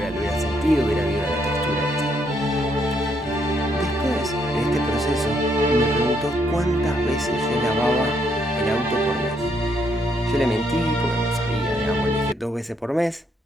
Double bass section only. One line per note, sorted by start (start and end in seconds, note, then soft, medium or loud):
0.11 1.11 D2 medium
1.24 2.14 D2 medium
2.26 3.12 C#2 medium
3.23 4.11 D2 medium
4.24 5.14 D2 medium
5.26 6.17 D2 medium
6.29 7.17 D2 medium
7.29 8.20 D2 medium
8.32 9.26 D2 medium
9.39 10.40 A#1 medium
10.54 11.48 A#1 medium
11.60 12.32 C#2 soft